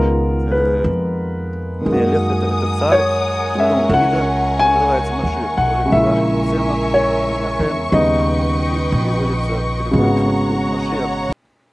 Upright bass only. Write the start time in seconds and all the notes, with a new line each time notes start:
Already playing: C#2
0.84 F2
1.86 F#2
3.89 C#2
5.23 D#2
5.58 B1
5.92 A#1
7.59 E2
7.92 D#2
8.92 A#1
9.93 G#1
11.30 A#1